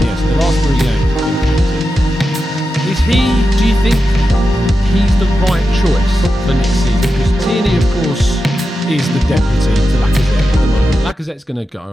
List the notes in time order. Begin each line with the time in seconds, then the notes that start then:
Already playing: G1 G3 A3 C4 D#4 A#4 A#5
0.00 D#3 F3 C4, kick, ride
0.04 A#4
0.41 open hi-hat
0.63 ride
0.79 G4, snare, ride, shaker
1.03 kick
1.15 D#3 C4, ride
1.23 A#4
1.42 A#1, snare
1.57 F3, kick, ride
1.81 ride
1.96 kick, ride
2.20 snare
2.35 ride, shaker
2.58 ride
2.74 snare, ride
2.97 D2, ride
3.12 G1 F3 G3 A#3 D4 F4, kick, ride
3.19 G4
3.52 ride
3.91 snare, ride, shaker
4.15 snare
4.30 F3 G3 A#3, kick, ride
4.34 G4
4.53 A#1
4.69 G1 G3, kick, ride
5.08 kick, ride
5.47 A3, snare, ride, shaker
5.86 ride
6.23 F3 A#3, kick, ride
6.28 G4
6.64 open hi-hat
6.87 ride
7.03 G4, snare, ride, shaker
7.26 kick
7.39 F3 A#3, ride
7.46 G4
7.65 A#1, snare
7.81 F3, kick, ride
8.04 ride
8.20 kick, ride
8.45 snare
8.59 ride, shaker
8.82 ride
8.99 snare, ride
9.21 D2, ride
9.33 G1 D#3 G3 C4 C5 D#5, kick, ride
9.41 A#4
9.76 ride
10.14 snare, ride, shaker
10.39 snare
10.53 D#3 G3 C4, kick, ride
10.57 A#4
10.77 A#1
10.92 G1 G3, kick, ride